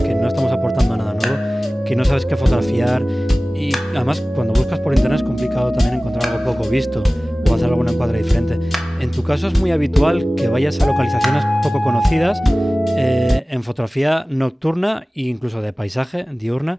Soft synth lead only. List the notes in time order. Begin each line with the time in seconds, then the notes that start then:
Already playing: E5
0.39 E5
0.81 F#5
0.97 E5
1.02 D#5
1.64 C#5
2.06 B4
2.22 C5 C#5
2.46 B4
3.72 B4
4.14 C#5
4.55 C#5
4.96 D#5
5.39 D#5
5.80 F#5
5.95 E5
6.01 D#5
6.63 C5
7.05 B4
7.25 C5
7.46 B4
10.39 C#5
10.81 G#5
12.06 F#5
12.48 E5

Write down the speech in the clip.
que no estamos aportando nada nuevo, que no sabes qué fotografiar Y además, cuando buscas por internet es complicado también encontrar algo poco visto o hacer algún encuadre diferente. En tu caso es muy habitual que vayas a localizaciones poco conocidas eh, en fotografía nocturna e incluso de paisaje, diurna,